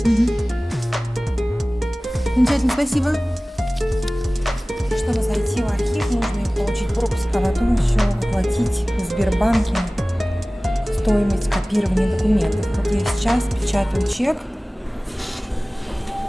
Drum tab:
CC |x-----------------------------------------------------------------------------------------------|------------------------------------------------------------------------------------------------|------------------------------------------------------------------------------------------------|------------------------------------------------------------------------------------------------|
HH |x-----x-----x-----x-----x-----------x-----x-----x-----x-----x-----x-----x-----------x-----------|x-----x-----x-----x-----x-----------o-----x-----x-----x-----x-----x-----x-----------x-----------|x-----x-----x-----x-----x-----------x-----x-----x-----x-----x-----x-----x-----------x-----------|x-----x-----x-----x-----x---x---x---o-----x-----x-----x-----x-----x-----x-----------x--x--x--x--|
CP |------------------------------------------------x-----------------------------------------------|------------------------------------x-----------x-----------------------------------------------|------------------------------------------------x-----------------------------------------------|------------------------------------x-----------x-----------------------------------------------|

CC |------------------------------------------------------------------------------------------------|------------------------------------------------------------------------------------------------|------------------------------------------------------------------------------------------------|------------------------------------------------------------------------------------------------|
HH |x-----x-----x-----x-----x-----------x-----x-----x-----x-----x-----x-----x-----------x-----------|x-----x-----x-----x-----x-----------o-----x-----x-----x-----x-----x-----x-----------x-----------|x-----x-----x-----x-----x-----------x-----x-----x-----x-----x-----x-----x-----------x-----------|x-----x-----x-----x-----x---x---x---o-----x-----x-----x-----x-----x-----x-----------x--x--x-----|
CP |------------------------------------------------x-----------------------------------------------|------------------------------------x-----------x-----------------------------------------------|------------------------------------------------x-----------------------------------------------|------------------------------------x-----------x-----------------------------------------------|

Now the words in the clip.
Угу. Замечательно, спасибо. Чтобы зайти в архив, нужно получить пропуск, а потом еще оплатить в Сбербанке стоимость копирования документов. Вот я сейчас печатаю чек.